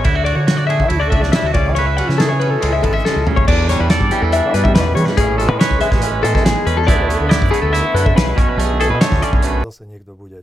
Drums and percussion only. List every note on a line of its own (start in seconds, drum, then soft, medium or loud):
0.04 kick medium
0.04 ride medium
0.26 ride medium
0.48 snare medium
0.48 ride medium
0.70 ride soft
0.80 kick medium
0.90 ride medium
1.12 kick medium
1.12 ride medium
1.23 snare soft
1.33 snare loud
1.33 ride medium
1.54 kick medium
1.54 ride medium
1.76 ride medium
1.98 ride medium
2.09 snare soft
2.20 snare medium
2.20 ride medium
2.41 ride medium
2.62 ride medium
2.84 kick medium
2.84 ride medium
3.06 snare medium
3.27 mid tom medium
3.37 kick medium
3.48 kick loud
3.48 crash loud
3.69 snare soft
3.69 closed hi-hat medium
3.90 snare medium
3.90 closed hi-hat medium
4.01 kick medium
4.11 closed hi-hat medium
4.32 closed hi-hat medium
4.54 closed hi-hat medium
4.65 kick medium
4.75 snare loud
4.75 closed hi-hat medium
4.97 closed hi-hat medium
5.07 snare soft
5.18 kick medium
5.18 closed hi-hat medium
5.40 closed hi-hat medium
5.61 snare loud
5.61 closed hi-hat medium
5.71 kick medium
5.81 closed hi-hat medium
5.92 kick medium
5.92 snare soft
6.02 closed hi-hat medium
6.25 closed hi-hat medium
6.35 kick medium
6.35 snare soft
6.46 snare loud
6.46 closed hi-hat medium
6.67 closed hi-hat medium
6.88 kick loud
6.88 closed hi-hat medium
7.10 closed hi-hat medium
7.31 snare medium
7.31 closed hi-hat medium
7.42 kick medium
7.54 closed hi-hat medium
7.74 closed hi-hat medium
7.96 closed hi-hat medium
8.06 kick medium
8.18 snare loud
8.18 closed hi-hat medium
8.38 kick loud
8.38 closed hi-hat medium
8.59 closed hi-hat medium
8.80 closed hi-hat medium
9.01 snare loud
9.01 closed hi-hat medium
9.12 kick medium
9.12 snare soft
9.22 closed hi-hat medium
9.33 kick medium
9.42 closed hi-hat medium